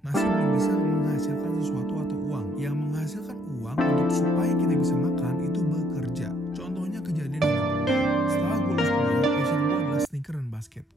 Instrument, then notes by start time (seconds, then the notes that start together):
synth keys
0.14 G3 A#3 D4 E4 A4
3.78 F3 C4 D4 E4 A4
7.42 G2 E3 A#3 D4 D5
7.87 C4 C5
8.78 A#3 A#4
9.24 D4 D5